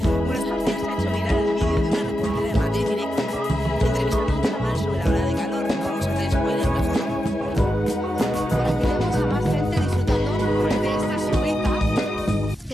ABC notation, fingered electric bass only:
X:1
M:4/4
L:1/16
Q:1/4=96
K:G#phr
V:1 name="Fingered electric bass" clef=bass
E,,2 z4 F,,3 z E,, E, z4 | A,,,2 z4 C,,2 B,,,2 z C,, z B,,, F,,,2 | E,,,2 z4 F,,,3 z E,,, E,, z4 | G,,,2 z4 B,,,2 z A,,, B,,, A,,,2 G,,, F,,,2 |
G,,,6 F,,,2 G,,,2 z A,,, z2 G,,,2 |]